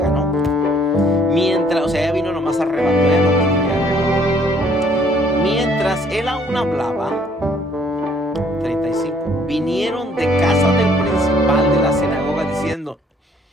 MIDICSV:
0, 0, Header, 1, 8, 480
1, 0, Start_track
1, 0, Key_signature, 1, "major"
1, 0, Tempo, 615385
1, 734, Time_signature, 6, 3, 24, 8
1, 8413, Tempo, 628931
1, 9901, End_track
2, 0, Start_track
2, 0, Title_t, "Violin section"
2, 0, Program_c, 0, 48
2, 499, Note_on_c, 0, 74, 54
2, 675, Note_off_c, 0, 74, 0
2, 1210, Note_on_c, 0, 72, 55
2, 1389, Note_off_c, 0, 72, 0
2, 1922, Note_on_c, 0, 72, 65
2, 2101, Note_off_c, 0, 72, 0
2, 2164, Note_on_c, 0, 74, 59
2, 2846, Note_off_c, 0, 74, 0
2, 2876, Note_on_c, 0, 72, 57
2, 3600, Note_on_c, 0, 74, 52
2, 3601, Note_off_c, 0, 72, 0
2, 4269, Note_off_c, 0, 74, 0
2, 4333, Note_on_c, 0, 76, 58
2, 4560, Note_off_c, 0, 76, 0
2, 4578, Note_on_c, 0, 74, 46
2, 4821, Note_off_c, 0, 74, 0
2, 4823, Note_on_c, 0, 78, 50
2, 5059, Note_off_c, 0, 78, 0
2, 5545, Note_on_c, 0, 74, 42
2, 5724, Note_off_c, 0, 74, 0
2, 6266, Note_on_c, 0, 74, 48
2, 6444, Note_off_c, 0, 74, 0
2, 6988, Note_on_c, 0, 72, 51
2, 7160, Note_off_c, 0, 72, 0
2, 7691, Note_on_c, 0, 72, 57
2, 7869, Note_off_c, 0, 72, 0
2, 7931, Note_on_c, 0, 74, 61
2, 8616, Note_off_c, 0, 74, 0
2, 8642, Note_on_c, 0, 72, 56
2, 9356, Note_on_c, 0, 71, 40
2, 9363, Note_off_c, 0, 72, 0
2, 9901, Note_off_c, 0, 71, 0
2, 9901, End_track
3, 0, Start_track
3, 0, Title_t, "Violin section"
3, 0, Program_c, 1, 48
3, 503, Note_on_c, 1, 71, 53
3, 677, Note_off_c, 1, 71, 0
3, 1216, Note_on_c, 1, 69, 55
3, 1392, Note_off_c, 1, 69, 0
3, 1930, Note_on_c, 1, 69, 60
3, 2105, Note_off_c, 1, 69, 0
3, 2168, Note_on_c, 1, 69, 56
3, 2848, Note_off_c, 1, 69, 0
3, 2877, Note_on_c, 1, 67, 61
3, 3598, Note_on_c, 1, 69, 50
3, 3602, Note_off_c, 1, 67, 0
3, 4903, Note_off_c, 1, 69, 0
3, 5543, Note_on_c, 1, 67, 42
3, 5723, Note_off_c, 1, 67, 0
3, 6269, Note_on_c, 1, 67, 46
3, 6446, Note_off_c, 1, 67, 0
3, 6976, Note_on_c, 1, 69, 48
3, 7154, Note_off_c, 1, 69, 0
3, 7688, Note_on_c, 1, 69, 56
3, 7867, Note_off_c, 1, 69, 0
3, 7933, Note_on_c, 1, 69, 59
3, 8617, Note_off_c, 1, 69, 0
3, 8642, Note_on_c, 1, 69, 54
3, 9348, Note_off_c, 1, 69, 0
3, 9365, Note_on_c, 1, 67, 40
3, 9901, Note_off_c, 1, 67, 0
3, 9901, End_track
4, 0, Start_track
4, 0, Title_t, "French horn section"
4, 0, Program_c, 2, 60
4, 0, Note_on_c, 2, 62, 67
4, 1423, Note_off_c, 2, 62, 0
4, 1450, Note_on_c, 2, 64, 71
4, 2149, Note_off_c, 2, 64, 0
4, 2176, Note_on_c, 2, 62, 68
4, 2883, Note_off_c, 2, 62, 0
4, 2890, Note_on_c, 2, 60, 57
4, 2996, Note_off_c, 2, 60, 0
4, 3134, Note_on_c, 2, 59, 46
4, 3239, Note_off_c, 2, 59, 0
4, 3365, Note_on_c, 2, 60, 46
4, 3473, Note_off_c, 2, 60, 0
4, 3617, Note_on_c, 2, 62, 54
4, 4684, Note_off_c, 2, 62, 0
4, 5072, Note_on_c, 2, 64, 54
4, 5759, Note_off_c, 2, 64, 0
4, 5785, Note_on_c, 2, 62, 45
4, 6504, Note_off_c, 2, 62, 0
4, 6508, Note_on_c, 2, 64, 56
4, 7203, Note_off_c, 2, 64, 0
4, 7221, Note_on_c, 2, 60, 53
4, 7327, Note_off_c, 2, 60, 0
4, 7461, Note_on_c, 2, 59, 52
4, 7690, Note_off_c, 2, 59, 0
4, 7698, Note_on_c, 2, 60, 52
4, 7929, Note_off_c, 2, 60, 0
4, 7950, Note_on_c, 2, 62, 69
4, 8642, Note_off_c, 2, 62, 0
4, 8662, Note_on_c, 2, 62, 66
4, 9359, Note_off_c, 2, 62, 0
4, 9383, Note_on_c, 2, 59, 41
4, 9901, Note_off_c, 2, 59, 0
4, 9901, End_track
5, 0, Start_track
5, 0, Title_t, "Viola section"
5, 0, Program_c, 3, 48
5, 502, Note_on_c, 3, 67, 54
5, 677, Note_off_c, 3, 67, 0
5, 1211, Note_on_c, 3, 64, 57
5, 1390, Note_off_c, 3, 64, 0
5, 1927, Note_on_c, 3, 64, 60
5, 2104, Note_off_c, 3, 64, 0
5, 2172, Note_on_c, 3, 62, 53
5, 2850, Note_off_c, 3, 62, 0
5, 2882, Note_on_c, 3, 67, 55
5, 3604, Note_off_c, 3, 67, 0
5, 3607, Note_on_c, 3, 62, 44
5, 4882, Note_off_c, 3, 62, 0
5, 5547, Note_on_c, 3, 62, 46
5, 5725, Note_off_c, 3, 62, 0
5, 6271, Note_on_c, 3, 62, 47
5, 6446, Note_off_c, 3, 62, 0
5, 6985, Note_on_c, 3, 64, 51
5, 7158, Note_off_c, 3, 64, 0
5, 7697, Note_on_c, 3, 64, 54
5, 7872, Note_off_c, 3, 64, 0
5, 7939, Note_on_c, 3, 62, 52
5, 8620, Note_off_c, 3, 62, 0
5, 8649, Note_on_c, 3, 62, 57
5, 9352, Note_off_c, 3, 62, 0
5, 9361, Note_on_c, 3, 62, 37
5, 9901, Note_off_c, 3, 62, 0
5, 9901, End_track
6, 0, Start_track
6, 0, Title_t, "Bassoon"
6, 0, Program_c, 4, 70
6, 21, Note_on_c, 4, 55, 70
6, 254, Note_off_c, 4, 55, 0
6, 258, Note_on_c, 4, 50, 72
6, 740, Note_on_c, 4, 52, 73
6, 752, Note_off_c, 4, 50, 0
6, 1930, Note_off_c, 4, 52, 0
6, 2166, Note_on_c, 4, 59, 91
6, 2646, Note_on_c, 4, 57, 72
6, 2657, Note_off_c, 4, 59, 0
6, 2878, Note_off_c, 4, 57, 0
6, 2882, Note_on_c, 4, 55, 78
6, 3604, Note_on_c, 4, 54, 62
6, 3616, Note_off_c, 4, 55, 0
6, 4334, Note_off_c, 4, 54, 0
6, 5060, Note_on_c, 4, 59, 61
6, 5432, Note_on_c, 4, 55, 57
6, 5444, Note_off_c, 4, 59, 0
6, 5543, Note_off_c, 4, 55, 0
6, 5548, Note_on_c, 4, 57, 56
6, 5656, Note_off_c, 4, 57, 0
6, 5787, Note_on_c, 4, 55, 56
6, 5894, Note_off_c, 4, 55, 0
6, 6031, Note_on_c, 4, 50, 53
6, 6498, Note_off_c, 4, 50, 0
6, 6513, Note_on_c, 4, 52, 63
6, 7671, Note_off_c, 4, 52, 0
6, 7933, Note_on_c, 4, 59, 85
6, 8415, Note_on_c, 4, 57, 68
6, 8426, Note_off_c, 4, 59, 0
6, 8646, Note_off_c, 4, 57, 0
6, 8650, Note_on_c, 4, 54, 73
6, 9369, Note_on_c, 4, 55, 44
6, 9380, Note_off_c, 4, 54, 0
6, 9417, Note_on_c, 4, 57, 39
6, 9428, Note_off_c, 4, 55, 0
6, 9473, Note_on_c, 4, 55, 48
6, 9485, Note_off_c, 4, 57, 0
6, 9901, Note_off_c, 4, 55, 0
6, 9901, End_track
7, 0, Start_track
7, 0, Title_t, "Cello section"
7, 0, Program_c, 5, 48
7, 20, Note_on_c, 5, 38, 60
7, 599, Note_off_c, 5, 38, 0
7, 741, Note_on_c, 5, 43, 65
7, 1317, Note_off_c, 5, 43, 0
7, 1458, Note_on_c, 5, 43, 64
7, 2029, Note_off_c, 5, 43, 0
7, 2167, Note_on_c, 5, 42, 63
7, 2848, Note_off_c, 5, 42, 0
7, 2883, Note_on_c, 5, 40, 59
7, 3605, Note_off_c, 5, 40, 0
7, 3607, Note_on_c, 5, 38, 53
7, 4908, Note_off_c, 5, 38, 0
7, 5065, Note_on_c, 5, 43, 53
7, 5648, Note_off_c, 5, 43, 0
7, 5793, Note_on_c, 5, 38, 52
7, 6370, Note_off_c, 5, 38, 0
7, 6511, Note_on_c, 5, 43, 61
7, 7082, Note_off_c, 5, 43, 0
7, 7218, Note_on_c, 5, 43, 64
7, 7792, Note_off_c, 5, 43, 0
7, 7934, Note_on_c, 5, 42, 63
7, 8618, Note_off_c, 5, 42, 0
7, 8649, Note_on_c, 5, 38, 58
7, 9366, Note_off_c, 5, 38, 0
7, 9367, Note_on_c, 5, 43, 42
7, 9901, Note_off_c, 5, 43, 0
7, 9901, End_track
8, 0, Start_track
8, 0, Title_t, "Double bass section"
8, 0, Program_c, 6, 48
8, 11, Note_on_c, 6, 38, 63
8, 594, Note_off_c, 6, 38, 0
8, 728, Note_on_c, 6, 31, 65
8, 1310, Note_off_c, 6, 31, 0
8, 1450, Note_on_c, 6, 31, 66
8, 2025, Note_off_c, 6, 31, 0
8, 2163, Note_on_c, 6, 30, 60
8, 2846, Note_off_c, 6, 30, 0
8, 2871, Note_on_c, 6, 28, 60
8, 3598, Note_on_c, 6, 38, 52
8, 3599, Note_off_c, 6, 28, 0
8, 4903, Note_off_c, 6, 38, 0
8, 5057, Note_on_c, 6, 31, 53
8, 5644, Note_off_c, 6, 31, 0
8, 5784, Note_on_c, 6, 38, 50
8, 6365, Note_off_c, 6, 38, 0
8, 6507, Note_on_c, 6, 31, 59
8, 7080, Note_off_c, 6, 31, 0
8, 7216, Note_on_c, 6, 31, 57
8, 7791, Note_off_c, 6, 31, 0
8, 7924, Note_on_c, 6, 30, 59
8, 8613, Note_off_c, 6, 30, 0
8, 8646, Note_on_c, 6, 38, 54
8, 9365, Note_off_c, 6, 38, 0
8, 9365, Note_on_c, 6, 31, 41
8, 9901, Note_off_c, 6, 31, 0
8, 9901, End_track
0, 0, End_of_file